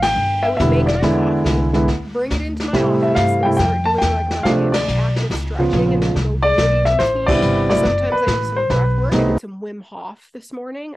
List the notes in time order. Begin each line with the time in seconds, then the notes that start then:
Already playing: A1
0.02 G5, snare, ride
0.16 G1, brush sweep
0.43 E5
0.57 E1 D3 G3 B3 E5, kick, snare, hi-hat pedal
0.62 E4
0.86 D5, snare
1.02 E2 D3 G#3 B3 E4, brush sweep, kick, snare
1.45 C2, kick, snare, hi-hat pedal
1.73 D3 G#3 B3 E4, snare
1.88 D2, brush sweep, kick, snare
2.30 D2, kick, snare, hi-hat pedal
2.60 snare
2.73 A2 C3 G3 A3 E4, brush sweep, kick, snare
3.03 E5
3.15 G2 F5, kick, snare, hi-hat pedal
3.43 C3 G3 A3 E4 G5
3.57 F2 G5, brush sweep, kick, snare
3.85 A5
3.98 E2 G5, kick, snare, hi-hat pedal
4.31 snare
4.43 D2 C3 F3 A3 D4 F5, brush sweep, kick, snare
4.72 D5, snare, ride
4.88 B1, hi-hat pedal
5.16 snare
5.29 C#2, brush sweep, kick, snare
5.58 C#3 F3 B3 F4
5.72 A#1, kick, snare, hi-hat pedal
6.01 snare
6.15 C2, brush sweep, kick, snare
6.42 D5
6.57 B1, kick, snare, hi-hat pedal
6.85 E5, snare
6.99 A1 C5, brush sweep, kick, snare
7.26 C3 G3 B3 E4 D5, kick, crash
7.42 G1, hi-hat pedal
7.70 C3 F#3 A3 E4 D5, snare
7.85 F#1, brush sweep, kick, snare
8.12 B4, muted upright bass stroke
8.27 A1, kick, snare, hi-hat pedal
8.56 C5
8.70 B1 B4, brush sweep, kick, snare
9.11 C2 C3 A3 B3 D#4, kick, snare, hi-hat pedal